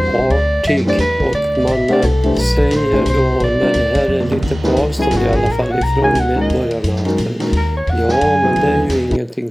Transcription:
Already playing: grand piano D3 G3 C4 F#4 C5, soprano saxophone C5
0.06 upright bass C2
0.18 upright bass B1
0.30 upright bass D2, soprano saxophone D5, ride
0.64 upright bass F#2, soprano saxophone E5, hi-hat pedal, ride
0.76 snare
0.85 grand piano E3 A3 D4 G4 C5, soprano saxophone D5, snare
0.98 upright bass E2, soprano saxophone B4, snare, hi-hat pedal, ride
1.20 kick
1.33 upright bass D2, soprano saxophone D5, ride
1.55 ride
1.67 upright bass A1, hi-hat pedal, ride
1.72 soprano saxophone E5
1.88 grand piano A3 D4 G4 C5 F#5, muted upright bass stroke, ride
1.93 soprano saxophone D5
2.02 upright bass C2, soprano saxophone A4, hi-hat pedal, ride
2.24 grand piano E3 A3 D4 G4 C5, ride
2.36 upright bass B1, soprano saxophone B4, ride
2.58 kick
2.71 upright bass A1, snare, hi-hat pedal, ride
2.75 soprano saxophone C5
2.92 grand piano E3 A3 D4 G4 C5, kick
3.05 upright bass C2, hi-hat pedal, ride
3.09 soprano saxophone C5
3.40 upright bass A#1, soprano saxophone D5, ride
3.61 grand piano D3 G3 C4 F4 A#4, muted upright bass stroke
3.74 upright bass D2, hi-hat pedal, ride
3.95 kick, ride
4.08 upright bass F2, high tom
4.20 mid tom
4.32 mid tom
4.42 upright bass D#2, kick, crash
4.64 grand piano E3 A#3 D#4 G#4 B4, snare
4.76 upright bass C#2, hi-hat pedal, ride
4.98 grand piano C#3 F#3 B3 E4 G#4, soprano saxophone G#4
5.11 upright bass G#1, snare, hi-hat pedal, ride
5.17 soprano saxophone F#4
5.33 soprano saxophone G#4, kick, ride
5.46 upright bass A#1, ride
5.52 soprano saxophone A#4
5.62 soprano saxophone C#5
5.72 soprano saxophone F#5
5.81 upright bass C2, soprano saxophone A#5, ride
6.01 grand piano D#3 G#3 C#4 F#4 A#4, soprano saxophone G#5
6.15 upright bass C#2, hi-hat pedal, ride
6.20 soprano saxophone F#5
6.35 grand piano D#3 G#3 C#4 F#4 A#4
6.41 soprano saxophone D#5
6.49 upright bass D#2, ride
6.71 ride
6.83 upright bass F#2, hi-hat pedal, ride
6.96 snare
7.05 grand piano D#3 G#3 C#4 F#4 A#4, snare, ride
7.18 upright bass A#2, hi-hat pedal, ride
7.39 grand piano D#3 G#3 C#4 F#4 A#4, snare, ride
7.52 upright bass D#2, ride
7.57 soprano saxophone A#4
7.77 soprano saxophone C#5
7.87 upright bass E2, soprano saxophone F#5, hi-hat pedal, ride
8.08 soprano saxophone G#5, snare
8.21 upright bass F#2, ride
8.43 grand piano C#3 F#3 B3 E4 G#4
8.55 upright bass D#2, ride
8.89 upright bass E2, snare, hi-hat pedal, ride
9.10 grand piano A#2 E3 D#4 G#4 B4, kick, ride

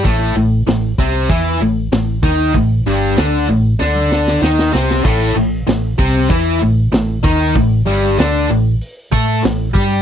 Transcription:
0.04 fingered electric bass A1, distorted electric guitar A2 A3, kick, open hi-hat
0.35 fingered electric bass A1, distorted electric guitar A2, open hi-hat
0.67 fingered electric bass A1, distorted electric guitar A2, snare, open hi-hat
0.98 fingered electric bass C2, distorted electric guitar C3 C4, kick, open hi-hat
1.30 fingered electric bass E2, distorted electric guitar E3 E4, kick, open hi-hat
1.61 fingered electric bass A1, distorted electric guitar A2, open hi-hat
1.92 fingered electric bass A1, distorted electric guitar A2, snare, open hi-hat
2.23 fingered electric bass D#2, distorted electric guitar D#3 D#4, kick, open hi-hat
2.54 fingered electric bass A1, distorted electric guitar A2, kick, open hi-hat
2.86 fingered electric bass G1, distorted electric guitar G2 G3, open hi-hat
3.17 fingered electric bass D2, distorted electric guitar D3 D4, snare, open hi-hat
3.48 fingered electric bass A1, distorted electric guitar A2, open hi-hat
3.79 fingered electric bass D2, distorted electric guitar D3 D4, snare
3.95 high tom
4.12 snare
4.27 snare
4.42 fingered electric bass D#2, distorted electric guitar D#3 D#4, snare
4.59 snare
4.73 fingered electric bass C2, distorted electric guitar C3 C4, snare
4.90 snare
5.04 fingered electric bass A1, distorted electric guitar A2 A3, kick, crash
5.36 fingered electric bass A1, distorted electric guitar A2, open hi-hat
5.67 fingered electric bass A1, distorted electric guitar A2, snare, open hi-hat
5.98 fingered electric bass C2, distorted electric guitar C3 C4, kick, open hi-hat
6.30 fingered electric bass E2, distorted electric guitar E3 E4, kick, open hi-hat
6.60 fingered electric bass A1, distorted electric guitar A2, open hi-hat
6.92 fingered electric bass A1, distorted electric guitar A2, snare, open hi-hat
7.23 fingered electric bass D#2, distorted electric guitar D#3 D#4, kick, open hi-hat
7.55 fingered electric bass A1, distorted electric guitar A2, kick, open hi-hat
7.86 fingered electric bass G1, distorted electric guitar G2 G3, open hi-hat
8.18 fingered electric bass D2, distorted electric guitar D3 D4, snare, open hi-hat
8.49 fingered electric bass A1, distorted electric guitar A2, open hi-hat
8.81 open hi-hat
9.12 fingered electric bass A2, distorted electric guitar A3 A4, kick, open hi-hat
9.43 fingered electric bass A1, distorted electric guitar A2, snare, open hi-hat
9.74 fingered electric bass G2, distorted electric guitar G3 G4, kick, open hi-hat

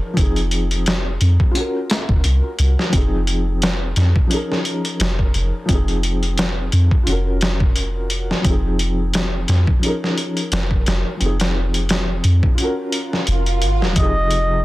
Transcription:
Already playing: felt piano F3 C#4 D#4 G#4 A#4
0.14 808-style bass F1, felt piano F3 C4, kick, closed hi-hat
0.19 felt piano D#4 G#4
0.36 closed hi-hat
0.51 closed hi-hat
0.71 closed hi-hat
0.86 snare, closed hi-hat
1.21 808-style bass F2, closed hi-hat
1.40 kick
1.51 felt piano C#4 F4, closed hi-hat
1.57 felt piano F#4 A#4
1.90 snare, closed hi-hat
2.09 808-style bass F1, kick
2.24 808-style bass C2, closed hi-hat
2.59 808-style bass C2, closed hi-hat
2.79 snare
2.89 808-style bass F1, felt piano F3 C4, kick, closed hi-hat
2.95 felt piano D#4 G#4
3.27 closed hi-hat
3.62 snare, closed hi-hat
3.96 808-style bass F2, snare, closed hi-hat
4.16 kick
4.27 felt piano F3 C#4, closed hi-hat
4.32 felt piano D#4 G#4
4.36 felt piano A#4
4.52 snare
4.65 closed hi-hat
4.85 closed hi-hat
5.00 808-style bass F1, snare, closed hi-hat
5.19 kick
5.34 808-style bass F1, closed hi-hat
5.65 808-style bass F1, felt piano F3 C4, kick, closed hi-hat
5.71 felt piano D#4 G#4
5.88 closed hi-hat
6.03 closed hi-hat
6.23 closed hi-hat
6.38 snare, closed hi-hat
6.72 808-style bass F2, closed hi-hat
6.91 kick
7.03 808-style bass F1, felt piano C#4 F4, closed hi-hat
7.09 felt piano F#4 A#4
7.41 snare, closed hi-hat
7.60 kick
7.76 closed hi-hat
8.10 closed hi-hat
8.31 snare
8.41 808-style bass F1, felt piano F3 C4, kick, closed hi-hat
8.47 felt piano D#4 G#4
8.79 closed hi-hat
9.14 snare, closed hi-hat
9.48 808-style bass F2, snare, closed hi-hat
9.67 kick
9.79 felt piano F3 C#4, closed hi-hat
9.84 felt piano D#4 G#4
9.88 felt piano A#4
10.04 snare
10.18 closed hi-hat
10.37 closed hi-hat
10.52 808-style bass F1, snare, closed hi-hat
10.71 kick
10.86 808-style bass F1, snare, closed hi-hat
11.17 felt piano F3 C4, closed hi-hat
11.21 808-style bass F1, felt piano D#4
11.26 felt piano G#4
11.40 snare, closed hi-hat
11.74 closed hi-hat
11.89 snare, closed hi-hat
12.24 808-style bass F2, closed hi-hat
12.43 kick
12.55 felt piano C#4 F4, closed hi-hat, swell
12.61 felt piano F#4 A#4
12.92 closed hi-hat
13.13 snare
13.27 808-style bass F1, closed hi-hat
13.46 closed hi-hat
13.62 808-style bass G#1, closed hi-hat
13.81 808-style bass D#1, snare
13.93 808-style bass F1, felt piano C3 F3, kick, closed hi-hat
13.98 felt piano D#4 G#4, muted trumpet D#5
14.31 closed hi-hat

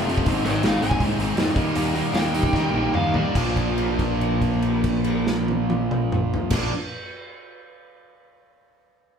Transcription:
Already playing: picked electric bass F1
0.09 distorted electric guitar F2 C3 F3 A3 C4 F4, open hi-hat
0.18 kick
0.26 picked electric bass G#1, distorted electric guitar G#2 D#3 G#3 C4 D#4, kick, open hi-hat
0.45 picked electric bass G#1, distorted electric guitar G#2 D#3 G#3 C4 D#4, overdriven electric guitar C5 D#5, open hi-hat
0.63 picked electric bass G#1, distorted electric guitar G#2 D#3 G#3 C4 D#4, overdriven electric guitar G#4 F5, snare, open hi-hat
0.82 picked electric bass G#1, distorted electric guitar G#2 D#3 G#3 C4 D#4, overdriven electric guitar G#5, open hi-hat
0.91 kick
1.00 picked electric bass C2, distorted electric guitar G#2 D#3 G#3 C4 D#4, kick, open hi-hat
1.19 picked electric bass G#1, distorted electric guitar G#2 D#3 G#3 C4 D#4, open hi-hat
1.37 picked electric bass F2, distorted electric guitar G#2 D#3 G#3 C4 D#4, snare, open hi-hat
1.56 picked electric bass D#2, distorted electric guitar D#3 G3 A#3 D#4, kick, open hi-hat
1.75 picked electric bass D#2, distorted electric guitar D#3 G3 A#3 D#4, open hi-hat
1.95 distorted electric guitar D#3 G3 A#3 D#4, open hi-hat
2.14 picked electric bass D#2, distorted electric guitar D#3 G3 A#3 D#4, overdriven electric guitar G5, snare, open hi-hat
2.34 distorted electric guitar D#3 G3 A#3 D#4, open hi-hat
2.43 kick
2.53 picked electric bass D#3, distorted electric guitar D#3 G3 A#3 D#4, kick, snare
2.73 picked electric bass A#1, distorted electric guitar D#3 G3 A#3 D#4
2.93 picked electric bass D#2, distorted electric guitar D#3 G3 A#3 D#4, overdriven electric guitar F5, mid tom
3.14 distorted electric guitar D#3 G3 A#3 D#4, overdriven electric guitar D5, floor tom
3.35 picked electric bass A#1, distorted electric guitar A#2 F3 A#3, kick, crash
3.39 distorted electric guitar D4
3.56 kick, crash
3.78 crash
3.99 kick, crash
4.21 crash
4.42 kick, crash
4.62 crash
4.84 kick, crash
5.04 crash
5.27 snare
5.48 high tom
5.70 high tom
5.91 mid tom
6.12 mid tom
6.34 floor tom
6.50 picked electric bass A#1, distorted electric guitar A#2 F3 A#3, kick, snare, crash
6.55 distorted electric guitar D4

